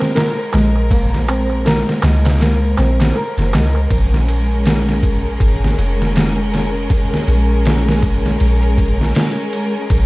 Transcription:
0.00 3.87 G#3 medium
0.00 0.14 C4 medium
0.00 3.87 A#4 medium
0.00 3.93 C5 medium
0.00 snare soft
0.00 darbuka tek medium
0.15 0.36 A#4 loud
0.15 snare loud
0.15 ride medium
0.15 darbuka tek soft
0.53 1.84 A#1 medium
0.53 0.89 G#3 medium
0.53 snare medium
0.53 ride medium
0.53 darbuka tek medium
0.75 darbuka tek soft
0.91 1.27 A#3 medium
0.91 kick loud
0.91 ride medium
0.91 darbuka tek soft
1.14 snare soft
1.28 1.64 C4 medium
1.28 ride medium
1.28 darbuka tek medium
1.50 darbuka tek soft
1.65 1.86 A#4 loud
1.65 snare loud
1.65 ride medium
1.65 darbuka tek soft
1.89 snare medium
2.02 2.75 C#2 medium
2.02 2.39 G#3 medium
2.02 snare loud
2.02 ride medium
2.02 darbuka tek medium
2.25 snare medium
2.25 ride medium
2.25 darbuka tek medium
2.40 2.76 A#3 medium
2.40 snare medium
2.40 ride medium
2.40 darbuka tek soft
2.77 3.12 A#1 medium
2.77 3.14 C4 medium
2.77 snare soft
2.77 ride medium
2.77 darbuka tek medium
3.00 snare loud
3.00 ride medium
3.00 darbuka tek medium
3.15 3.36 A#4 loud
3.15 darbuka tek soft
3.38 3.55 F1 medium
3.38 snare medium
3.38 ride medium
3.53 3.87 C#2 medium
3.53 3.89 G#3 medium
3.53 snare loud
3.53 ride medium
3.53 darbuka tek medium
3.75 darbuka tek soft
3.89 5.38 A#1 medium
3.89 10.06 G#3 medium
3.89 10.06 C#4 medium
3.89 10.06 G#4 medium
3.89 10.06 A#4 medium
3.89 kick loud
3.89 ride medium
4.14 snare soft
4.28 ride medium
4.66 snare loud
4.66 ride medium
4.89 snare soft
5.03 kick loud
5.03 ride medium
5.40 5.74 G#1 medium
5.40 kick loud
5.40 ride medium
5.64 snare soft
5.78 6.88 F1 medium
5.78 ride medium
6.02 snare soft
6.16 snare loud
6.16 ride medium
6.53 snare medium
6.53 ride medium
6.90 kick loud
6.90 ride medium
7.14 snare soft
7.28 8.37 A#1 medium
7.28 ride medium
7.65 snare loud
7.65 ride medium
7.88 snare medium
8.02 kick medium
8.02 ride medium
8.26 snare soft
8.40 9.13 A#1 loud
8.40 ride medium
8.63 ride soft
8.78 kick loud
8.78 ride medium
9.01 snare soft
9.15 snare loud
9.15 open hi-hat medium
9.53 ride medium
9.90 10.06 A#1 loud
9.90 kick loud
9.90 ride loud

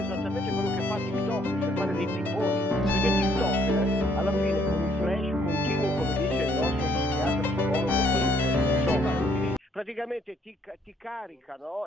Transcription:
0.00 0.17 G2 medium
0.00 0.19 G3 soft
0.00 0.19 B3 soft
0.00 0.19 G4 soft
0.00 0.16 E5 medium
0.17 0.48 G2 medium
0.17 1.41 B2 medium
0.33 0.68 G5 medium
0.50 1.09 G3 soft
0.50 1.09 B3 soft
0.50 1.10 G4 soft
0.66 0.80 F#5 medium
0.81 0.96 E5 medium
0.98 1.12 C5 medium
1.13 1.41 G3 soft
1.13 1.42 B3 soft
1.13 1.42 G4 soft
1.13 1.28 D5 medium
1.30 1.36 B4 medium
1.44 1.76 G2 medium
1.44 2.07 C3 medium
1.44 1.50 C5 medium
1.61 1.68 D5 medium
1.77 2.36 F#3 soft
1.77 2.36 D4 soft
1.77 2.36 A4 soft
1.77 1.83 C5 medium
1.94 2.07 B4 medium
2.08 2.71 A2 medium
2.08 2.14 C5 medium
2.25 2.31 E5 medium
2.39 2.68 F#3 soft
2.39 2.68 D4 soft
2.39 2.69 A4 medium
2.39 2.71 D5 medium
2.71 3.02 B1 medium
2.71 3.32 G3 medium
2.88 3.24 A5 medium
3.03 3.32 G3 soft
3.03 3.33 D4 soft
3.03 3.33 G4 medium
3.22 3.39 G5 medium
3.35 3.67 C2 medium
3.35 4.00 G3 medium
3.35 3.55 F#5 medium
3.54 3.71 E5 medium
3.68 3.98 G3 soft
3.68 3.98 E4 soft
3.68 3.98 A4 soft
3.68 3.85 D5 medium
3.87 4.03 E5 medium
4.00 4.33 D2 medium
4.00 4.69 G3 medium
4.00 5.00 D5 medium
4.33 4.63 G3 soft
4.33 4.64 G4 soft
4.33 4.64 B4 soft
4.67 4.99 D2 medium
4.67 5.13 F#3 medium
4.99 5.30 A3 soft
4.99 5.30 F#4 soft
4.99 5.30 D5 soft
5.33 5.65 G2 medium
5.33 6.00 D3 medium
5.50 5.85 A5 medium
5.66 5.95 B3 soft
5.66 5.95 G4 soft
5.66 5.96 D5 soft
5.84 5.97 G5 medium
5.97 6.29 C2 medium
5.97 7.27 C3 medium
5.97 6.18 F#5 medium
6.16 6.33 D5 medium
6.30 6.59 C4 soft
6.30 6.60 G4 soft
6.30 6.60 C5 soft
6.30 6.50 E5 medium
6.48 6.62 F#5 medium
6.62 6.93 D2 medium
6.62 6.69 A5 medium
6.79 7.13 G5 medium
6.94 7.23 A3 soft
6.94 7.23 D4 soft
6.94 7.23 C5 medium
7.12 7.25 F#5 medium
7.25 7.56 G2 medium
7.25 7.90 B2 medium
7.25 7.32 E5 medium
7.44 7.50 C5 medium
7.57 7.86 G3 medium
7.57 7.86 D4 medium
7.57 7.86 B4 medium
7.57 7.65 D5 medium
7.74 7.80 E5 medium
7.88 8.20 C2 medium
7.88 9.20 C3 medium
7.88 8.06 G5 loud
8.05 8.40 F#5 loud
8.21 8.50 G3 medium
8.21 8.51 C4 medium
8.21 8.51 C5 medium
8.39 8.56 E5 medium
8.54 8.86 D2 medium
8.54 8.87 D5 loud
8.87 9.17 F#3 medium
8.87 9.17 C4 medium
8.87 8.94 A4 medium
8.87 9.17 A4 medium
9.04 9.21 F#4 medium
9.19 9.53 G2 medium
9.19 9.57 B2 medium
9.19 9.57 G4 medium

